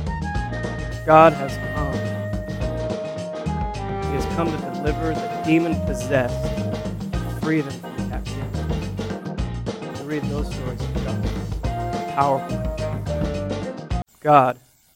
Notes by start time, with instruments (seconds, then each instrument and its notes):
Already playing: fingered electric bass D#2
0.06 clean electric guitar F3, flute A#5, kick, closed hi-hat, high conga, shekere
0.22 clean electric guitar D#3, flute G#5, closed hi-hat, high conga, shekere
0.34 fingered electric bass A#1, clean electric guitar F3 C4 D#4 G#4, kick, closed hi-hat, low conga, claves, shekere
0.49 tonewheel organ F3 A#3 D#4 G4, flute D#5, snare
0.63 snare, closed hi-hat, high conga, shekere
0.78 clean electric guitar D#3 C4 D#4, kick, snare, closed hi-hat, claves, shekere
0.91 clean electric guitar F3, closed hi-hat, shekere
1.08 flute F5, snare
1.18 clean electric guitar D#3, tonewheel organ F3 A#3 D#4 G4, open hi-hat, high conga, claves
1.22 shekere
1.34 clean electric guitar C4 D#4 G#4, closed hi-hat, high conga
1.47 fingered electric bass G#1, clean electric guitar G3 C4 D4 A#4, flute D#5, closed hi-hat, claves, shekere
1.62 clean electric guitar G3 C4 D4 A#4, low conga
1.76 fingered electric bass D#2, clean electric guitar G3, kick, closed hi-hat, shekere
1.90 fingered electric bass G#2, tonewheel organ F3 A#3 D#4 G4, clean electric guitar G3, snare, closed hi-hat, high conga, shekere
2.04 clean electric guitar F3 G3 C4 D4 A#4, closed hi-hat, high conga, claves, shekere
2.33 clean electric guitar F3, kick, closed hi-hat, high conga, shekere
2.48 fingered electric bass G#1, clean electric guitar D#3, snare, high conga, shekere
2.60 fingered electric bass A#1, trombone section D#3, tonewheel organ F3 A#3 D#4 G4, clean electric guitar F3 C4 D#4 G#4, tenor saxophone D#4, ocarina D#5, kick, closed hi-hat, low conga, claves, shekere
2.77 snare, closed hi-hat
2.90 snare, closed hi-hat, high conga, shekere
3.04 clean electric guitar D#3 C4 D#4 G#4, snare, closed hi-hat, claves, shekere
3.16 clean electric guitar F3, closed hi-hat, shekere
3.32 tonewheel organ F3 A#3 D#4 G4, clean electric guitar C4 D#4 G#4, snare
3.45 fingered electric bass D#2, clean electric guitar D#3, trombone section G#3, tenor saxophone G#4, ocarina G#5, closed hi-hat, high conga, claves, shekere
3.61 kick, low conga
3.74 fingered electric bass G#1, clean electric guitar G3 C4 D4 A#4, trombone section G3, tenor saxophone G4, ocarina G5, closed hi-hat, claves, shekere
3.88 clean electric guitar G3, low conga
4.01 fingered electric bass D#2, tonewheel organ F3 A#3 D#4 G4, clean electric guitar G3, closed hi-hat, shekere
4.17 clean electric guitar D#3 C4 D4 A#4, kick, snare, shekere
4.30 fingered electric bass G1, clean electric guitar F3, closed hi-hat, high conga, claves, shekere
4.46 clean electric guitar C4 D4 A#4, snare, closed hi-hat
4.57 tonewheel organ F3 A#3 D#4 G4, clean electric guitar F3, trombone section F3, ocarina F5, closed hi-hat, high conga, shekere
4.62 tenor saxophone F4
4.73 muted clean electric guitar stroke, high conga, shekere
4.86 fingered electric bass A#1, clean electric guitar F3 C4 D#4 G#4, kick, snare, closed hi-hat, low conga, claves, shekere
5.03 snare, closed hi-hat
5.15 snare, closed hi-hat, high conga, shekere
5.30 clean electric guitar D#3 C4 D#4 G#4, tonewheel organ F3 A#3 D#4 G4, snare, closed hi-hat, claves, shekere
5.43 clean electric guitar F3, snare, closed hi-hat, shekere
5.58 clean electric guitar C4 D#4 G#4, snare, closed hi-hat
5.71 fingered electric bass F2, clean electric guitar D#3, trombone section D#3, ocarina D#5, closed hi-hat, high conga, claves, shekere
5.76 tenor saxophone D#4
5.86 tonewheel organ F3 A#3 D#4 G4, kick, closed hi-hat, high conga, low conga
6.00 fingered electric bass G#1, clean electric guitar G3 C4 D4 A#4, closed hi-hat, claves, shekere
6.15 clean electric guitar G3, closed hi-hat, low conga
6.28 fingered electric bass C2, clean electric guitar G3, snare, closed hi-hat, shekere
6.44 clean electric guitar D#3 C4 D4 A#4, kick, snare, high conga, shekere
6.56 fingered electric bass G#2, tonewheel organ F3 A#3 D#4 G4, clean electric guitar F3, snare, closed hi-hat, high conga, claves, shekere
6.72 fingered electric bass G#1, clean electric guitar C4 D4 A#4, snare
6.84 fingered electric bass G#1, clean electric guitar F3, closed hi-hat, high conga, shekere
7.00 clean electric guitar D#3, closed hi-hat, high conga, shekere
7.12 fingered electric bass A#1, tonewheel organ F3 A#3 D#4 G4, clean electric guitar F3 C4 D#4 G#4, kick, closed hi-hat, low conga, claves, shekere
7.29 closed hi-hat
7.41 snare, closed hi-hat, high conga, shekere
7.57 clean electric guitar D#3 C4 D#4 G#4, snare, closed hi-hat, claves, shekere
7.70 clean electric guitar F3, closed hi-hat, shekere
7.83 tonewheel organ F3 A#3 D#4 G4, clean electric guitar D#4 G#4
7.87 clean electric guitar C4
7.98 fingered electric bass G#1, clean electric guitar D#3, closed hi-hat, high conga, claves, shekere
8.13 kick, high conga, low conga
8.25 fingered electric bass G#1, clean electric guitar G3 C4 D4 A#4, closed hi-hat, claves, shekere
8.41 clean electric guitar G3, low conga
8.53 fingered electric bass D#2, tonewheel organ F3 A#3 D#4 G4, clean electric guitar G3, snare, closed hi-hat, shekere
8.69 clean electric guitar D#3 C4 D4 A#4, kick, snare, high conga, shekere
8.81 fingered electric bass G1, clean electric guitar F3, closed hi-hat, high conga, claves, shekere
8.97 clean electric guitar D4 A#4, snare, closed hi-hat
9.09 tonewheel organ F3 A#3 D#4 G4, clean electric guitar F3, closed hi-hat, high conga, shekere
9.25 clean electric guitar D#3, high conga, shekere
9.38 fingered electric bass A#1, clean electric guitar F3 C4 D#4 G#4, kick, closed hi-hat, low conga, claves, shekere
9.54 closed hi-hat
9.66 snare, closed hi-hat, high conga, shekere
9.81 clean electric guitar D#3 C4 D#4 G#4, tonewheel organ F3 A#3 D#4 G4, closed hi-hat, claves, shekere
9.94 clean electric guitar F3, closed hi-hat, shekere
10.10 clean electric guitar C4 D#4 G#4, snare, closed hi-hat
10.23 fingered electric bass A#1, clean electric guitar D#3, open hi-hat, high conga, claves, shekere
10.38 tonewheel organ F3 A#3 D#4 F4, kick, closed hi-hat, high conga, low conga
10.51 fingered electric bass G#1, clean electric guitar G3 C4 D4 A#4, closed hi-hat, claves, shekere
10.66 clean electric guitar G#3, closed hi-hat, low conga
10.79 fingered electric bass C2, clean electric guitar G3, snare, closed hi-hat, shekere
10.95 clean electric guitar D#3 C4 D4 A#4, kick, snare, high conga, shekere
11.07 fingered electric bass G#2, tonewheel organ F3 A#3 D#4 G4, clean electric guitar F3, closed hi-hat, high conga, claves, shekere
11.23 fingered electric bass G#1, clean electric guitar C4 D4 A#4, kick, snare
11.36 fingered electric bass G#1, clean electric guitar F3, open hi-hat, high conga, shekere
11.51 clean electric guitar D#3, kick, closed hi-hat, shekere
11.63 fingered electric bass A#1, tonewheel organ F3 A#3 D#4 G4, clean electric guitar F3 D#4 G#4, trombone section F3, tenor saxophone F4, ocarina F5, muted clean electric guitar stroke, kick, closed hi-hat, low conga, claves, shekere
11.80 closed hi-hat
11.93 snare, closed hi-hat, high conga, shekere
12.08 clean electric guitar D#3 C4 D#4 G#4, closed hi-hat, claves, shekere
12.21 clean electric guitar F3, snare, closed hi-hat, shekere
12.36 tonewheel organ F3 A#3 D#4 G4, clean electric guitar C4 D#4 G#4
12.49 fingered electric bass A#1, clean electric guitar C3, trombone section D#3, tenor saxophone D#4, ocarina D#5, closed hi-hat, high conga, claves, shekere
12.65 kick, low conga
12.78 fingered electric bass G#1, trombone section D#3, clean electric guitar G3 C4 D4, tenor saxophone D#4, ocarina D#5, muted clean electric guitar stroke, closed hi-hat, claves, shekere
12.93 clean electric guitar G3, low conga
13.06 fingered electric bass D#2, trombone section D3, tonewheel organ F3 A#3 D#4 G4, clean electric guitar G3, tenor saxophone D4, ocarina D5, snare, closed hi-hat, shekere
13.21 clean electric guitar D#3 C4 D4 A#4, kick, snare, high conga, shekere
13.34 fingered electric bass G1, clean electric guitar F3, closed hi-hat, high conga, claves, shekere
13.50 clean electric guitar C4 D4 A#4, snare, closed hi-hat
13.61 trombone section C3, tonewheel organ F3 A#3 D#4 G4, clean electric guitar F3, tenor saxophone C4, ocarina C5, closed hi-hat, high conga, shekere
13.77 clean electric guitar D#3, shekere
13.90 fingered electric bass A#1, clean electric guitar F3 C4 D#4 G#4, trombone section F3, tenor saxophone F4, ocarina F5, kick, closed hi-hat, low conga, claves, shekere